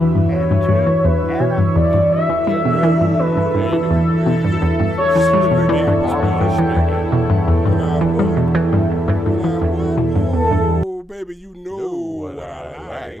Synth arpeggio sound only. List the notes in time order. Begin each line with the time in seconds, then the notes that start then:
0.15 G2
0.51 G2
0.69 G2
0.87 E3
1.04 E2
1.40 B2
1.58 G2
1.76 E2
1.94 G2
2.29 E3
2.47 G3
2.65 B2
2.83 E3
3.01 G2
3.37 G2
3.55 G2
3.73 E3
3.90 E2
4.26 B2
4.44 G2
4.62 E2
4.80 G2
5.16 E3
5.33 G3
5.51 B2
5.69 E3
5.87 G2
6.23 G2
6.41 G2
6.58 E3
6.76 E2
7.12 B2
7.30 G2
7.48 E2
7.65 G2
8.01 E3
8.19 G3
8.37 B2
8.55 E3
8.73 G2
9.08 G2
9.26 G2
9.44 E3
9.62 E2
9.97 B2
10.15 G2
10.33 E2
10.51 G2